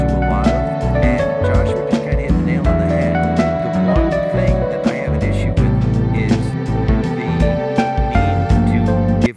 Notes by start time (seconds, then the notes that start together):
Already playing: B1 D3 A3 B3 C#4 A4 D5 F#5
0.08 closed hi-hat, muted conga, high conga
0.22 F#5
0.30 high conga
0.44 E5, snare, closed hi-hat, muted conga
0.67 low conga
0.81 B1, closed hi-hat, muted conga
0.95 D5
1.03 B2, kick, closed hi-hat
1.18 F#1 C#5, closed hi-hat, muted conga, low conga
1.41 F#1 B4
1.54 kick, closed hi-hat, muted conga, high conga
1.69 A4
1.76 closed hi-hat
1.91 snare, closed hi-hat, high conga
2.12 kick
2.28 E2 E3 F#3 G3 D4 E4 F#4, kick, open hi-hat, muted conga, high conga
2.50 low conga
2.64 E2 E5, kick, closed hi-hat, muted conga
2.88 D5, snare
3.01 closed hi-hat, high conga
3.15 F#5
3.23 closed hi-hat, high conga
3.36 E5, snare, closed hi-hat, muted conga
3.60 low conga
3.73 F#2, closed hi-hat, muted conga
3.88 D#5
3.96 E3, kick
4.11 B1 D5, closed hi-hat, low conga
4.34 B1 C#5
4.47 kick, closed hi-hat, high conga
4.62 B4
4.84 snare, closed hi-hat, high conga
5.07 D2
5.21 G1, closed hi-hat, high conga
5.43 low conga
5.57 A1 C3 G3 B3 G4 A4, kick, closed hi-hat, muted conga
5.80 snare
5.94 closed hi-hat, high conga
6.16 high conga
6.29 snare, closed hi-hat, muted conga
6.53 low conga
6.66 A1, closed hi-hat
6.88 A2, kick
7.04 E2, closed hi-hat, muted conga, low conga
7.27 E2
7.40 D5, kick, closed hi-hat, muted conga, high conga
7.76 G5, snare, closed hi-hat, muted conga, high conga
7.98 kick
8.13 F#1 F5, kick, open hi-hat, muted conga, high conga
8.36 low conga
8.49 G1 A#2 F3 A3 A#3, kick, closed hi-hat
8.86 C5, closed hi-hat, high conga
9.08 closed hi-hat, high conga
9.21 closed hi-hat